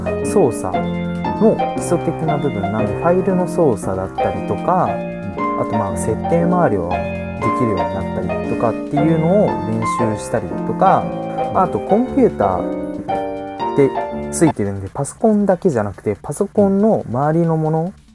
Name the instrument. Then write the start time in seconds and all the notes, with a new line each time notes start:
grand piano
Already playing: F1
0.06 G#4 D#5
0.22 G#3 A#3 D4
0.73 F2 A3 A4 C5 F5
1.24 F3 A3 D#4 A5
1.59 C5 D#5 G5
1.76 C2 C3
2.26 F3 A3 D#4 F5
2.63 F5
2.78 C2 C3 A4 C5 D#5
3.30 F3 A3 D#4
3.82 C2
4.18 C5 D#5 G5
4.34 F3 A3 D#4
4.85 A#1 D5 F5 G#5
5.37 G#3 A#3 D4 C6
5.73 D5 F5 A#5
5.89 F1
6.24 D5 G5
6.39 G#3 A#3 D4
6.90 F1 D5 F5 G#5
7.42 G#3 A#3 D4 C6
7.77 D5 F5 A#5
7.93 F1
8.29 G#4 D#5
8.44 G#3 A#3 D4
8.97 F2 A3 A4 C5 F5
9.47 F3 A3 D#4 A5
9.82 C6
9.99 C2 C5 D#5 A5
10.50 F3 A3 D#4
10.86 C5 D#5 G5
11.03 A1
11.38 C5 D#5 G5
11.54 G3 A3 C4
11.89 A4 C5 F#5
12.06 D2
12.42 A4 C5 F#5
12.56 F#3 C4 D4 D#4
13.08 G2 A#4 D5 G5
13.60 G3 A#3 F4 A#5
13.95 D5 F5 A5
14.11 D2
14.47 F5 A5